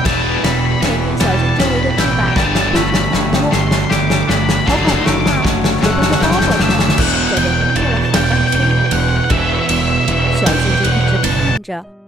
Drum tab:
CC |------------------------|------------------------|------------------------|x-----------------------|
RD |x---x---x---x---x---x---|------------------------|------------------------|----x---x---x---x---x---|
SD |o---o---o---o---o---o---|o-o-o-o-o-o-o-o-o-o-o-o-|o-o-o-o-o-o-o-oooooooooo|------------o-----------|
BD |o-----------------------|o-----------------------|o-------o---------------|o-----------------------|

CC |------------------------|
RD |x---x---x---x---x---x---|
SD |------------o-----------|
BD |o-----------------------|